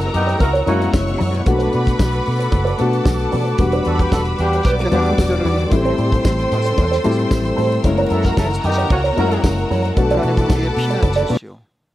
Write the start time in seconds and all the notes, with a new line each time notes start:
Already playing: G#3 A#3 C#4 E4 A#4 F#5 A#5 C#6 E6
0.00 muted clean electric guitar stroke, closed hi-hat
0.14 F#2 B3 D#4 G4, closed hi-hat
0.27 muted clean electric guitar stroke, closed hi-hat
0.39 C#2 E4 F#4 A#4, muted clean electric guitar stroke, kick, closed hi-hat, muted conga
0.53 A#3 E4 F#4 C#5, closed hi-hat
0.66 F#2 G#3 A#3 C#4 E4 F#4 C#5, closed hi-hat, muted conga, low conga
0.82 closed hi-hat
0.92 F#1 C#5 C#6, muted clean electric guitar stroke, kick, snare, tambourine, high conga
1.06 muted clean electric guitar stroke, closed hi-hat
1.18 F#2 A#3 E4 F#4 C#5, open hi-hat, high conga
1.32 muted clean electric guitar stroke, closed hi-hat
1.45 B1 A3 B3 D4 F#4 A4 B4 B5 D6, muted clean electric guitar stroke, kick, closed hi-hat, muted conga
1.59 A3 D4 F#4 B4, closed hi-hat
1.71 B2 A3 D4 F#4 D5, closed hi-hat
1.85 muted clean electric guitar stroke, kick, closed hi-hat
1.98 B1, muted clean electric guitar stroke, kick, snare, tambourine, high conga
2.12 muted clean electric guitar stroke, closed hi-hat
2.26 B2, open hi-hat
2.40 muted clean electric guitar stroke, closed hi-hat
2.52 F#1, muted clean electric guitar stroke, kick, closed hi-hat, muted conga, low conga
2.65 A3 D4 F#4 B4, closed hi-hat
2.78 B2 A3 B3 D4 F#4 A4 B4 A5, closed hi-hat, muted conga
2.92 muted clean electric guitar stroke, closed hi-hat
3.05 B1, muted clean electric guitar stroke, kick, snare, tambourine, high conga
3.19 muted clean electric guitar stroke, closed hi-hat
3.32 B2 A3 D4 F#4 B4, open hi-hat, high conga
3.46 muted clean electric guitar stroke, closed hi-hat
3.57 E1 G3 B3 D4 F#4 B4 B5 E6, muted clean electric guitar stroke, kick, closed hi-hat, muted conga
3.72 G3 D4 F#4 B4, closed hi-hat
3.85 E2 G3 D4 F#4 A4 D5, closed hi-hat
3.99 B3 G4 B4, kick, closed hi-hat
4.11 E1 D4 F#4 A4, muted clean electric guitar stroke, kick, snare, tambourine, high conga
4.25 muted clean electric guitar stroke, closed hi-hat
4.39 E2 B3 D4 G4, closed hi-hat
4.53 muted clean electric guitar stroke, closed hi-hat
4.65 B1 B3 G4 B4 D5 D6, muted clean electric guitar stroke, kick, closed hi-hat, muted conga
4.79 G3 D4 F#4 B4, closed hi-hat
4.91 E2 G3 B3 D4 F#4 G4 B4, closed hi-hat, muted conga, low conga
5.06 muted clean electric guitar stroke, closed hi-hat
5.18 E1, muted clean electric guitar stroke, kick, snare, tambourine, high conga
5.33 muted clean electric guitar stroke, closed hi-hat
5.45 E2 G3 D4 F#4 B4, open hi-hat, high conga
5.60 muted clean electric guitar stroke, closed hi-hat
5.71 A1 G3 A3 C4 E4 A4 C5 G5 C6, muted clean electric guitar stroke, kick, closed hi-hat, muted conga
5.85 A3 E4 G4 C5, closed hi-hat
5.98 A2 A3 E4 G4 D5, closed hi-hat
6.12 muted clean electric guitar stroke, kick, closed hi-hat
6.25 A1, muted clean electric guitar stroke, kick, snare, tambourine, high conga
6.39 muted clean electric guitar stroke, closed hi-hat
6.52 A2, closed hi-hat
6.66 muted clean electric guitar stroke, closed hi-hat
6.78 E2, muted clean electric guitar stroke, kick, closed hi-hat, muted conga, low conga
6.91 A3 E4 G4 C5, snare, closed hi-hat
7.04 A2 G3 A3 C4 E4 G4 C5, closed hi-hat, muted conga
7.18 muted clean electric guitar stroke, closed hi-hat
7.31 A1, muted clean electric guitar stroke, kick, snare, tambourine, high conga
7.44 muted clean electric guitar stroke, closed hi-hat
7.56 A2 A3 E4 G4 C5, open hi-hat, high conga
7.71 muted clean electric guitar stroke, closed hi-hat
7.83 F#1 G#3 A3 C#4 E4 A#4 F#5 A#5 C#6, muted clean electric guitar stroke, kick, closed hi-hat, muted conga
7.90 A#3
7.98 A#3 E4 F#4 C#5, closed hi-hat
8.10 F#2 A#3 C#4 E4 F#4 A4 D#5, closed hi-hat
8.25 E4 F#4 A#4, muted clean electric guitar stroke, kick, closed hi-hat
8.37 F#1 C#4 E4 A4, muted clean electric guitar stroke, kick, snare, tambourine, high conga
8.51 muted clean electric guitar stroke, closed hi-hat
8.64 F#2 B3 D#4 G4, closed hi-hat
8.78 muted clean electric guitar stroke, closed hi-hat
8.90 C#2 A#3 C#4 F#4, muted clean electric guitar stroke, kick, closed hi-hat, muted conga
9.04 A#3 E4 F#4 C#5, closed hi-hat
9.16 F#2 G#3 A#3 C#4 E4 F#4 A#4 C#5, closed hi-hat, muted conga, low conga
9.31 muted clean electric guitar stroke, closed hi-hat
9.44 F#1, muted clean electric guitar stroke, kick, snare, tambourine, high conga
9.58 muted clean electric guitar stroke, closed hi-hat
9.70 F#2 A#3 E4 F#4 C#5, open hi-hat, high conga
9.85 muted clean electric guitar stroke, closed hi-hat
9.96 B1 A3 B3 D4 F#4 A4 A5 B5 D6, muted clean electric guitar stroke, kick, closed hi-hat, muted conga
10.10 D4 F#4 A4 D5, closed hi-hat
10.23 B2 D4 F#4 A4 E5, closed hi-hat
10.37 muted clean electric guitar stroke, kick, closed hi-hat
10.49 B1, muted clean electric guitar stroke, kick, snare, tambourine, high conga
10.63 muted clean electric guitar stroke, closed hi-hat
10.76 B2, open hi-hat
10.90 muted clean electric guitar stroke, closed hi-hat
11.03 F#1, muted clean electric guitar stroke, kick, closed hi-hat, muted conga, low conga
11.16 D4 F#4 A4 D5, snare, closed hi-hat
11.28 B2 A3 B3 D4 F4 F#4 A4 D5, closed hi-hat, muted conga